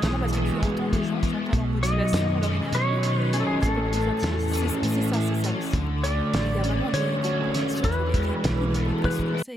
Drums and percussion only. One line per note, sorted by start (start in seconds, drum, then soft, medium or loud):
0.02 snare medium
0.02 closed hi-hat medium
0.33 closed hi-hat soft
0.63 kick medium
0.63 closed hi-hat medium
0.93 kick medium
0.93 closed hi-hat soft
1.23 kick medium
1.23 closed hi-hat medium
1.53 kick medium
1.53 closed hi-hat medium
1.83 closed hi-hat medium
2.13 snare medium
2.13 closed hi-hat medium
2.43 closed hi-hat medium
2.73 closed hi-hat medium
3.03 closed hi-hat medium
3.33 closed hi-hat medium
3.63 kick medium
3.63 closed hi-hat medium
3.93 closed hi-hat medium
4.23 snare medium
4.23 closed hi-hat medium
4.53 closed hi-hat soft
4.83 closed hi-hat medium
5.13 closed hi-hat soft
5.44 closed hi-hat medium
5.73 kick medium
5.73 closed hi-hat medium
6.04 closed hi-hat medium
6.34 snare medium
6.34 closed hi-hat medium
6.64 closed hi-hat medium
6.94 closed hi-hat medium
7.24 closed hi-hat medium
7.54 snare soft
7.54 closed hi-hat medium
7.84 kick medium
7.84 closed hi-hat medium
8.14 kick medium
8.14 closed hi-hat medium
8.44 snare medium
8.44 closed hi-hat medium
8.74 closed hi-hat medium
9.04 kick medium
9.04 high tom soft
9.19 kick soft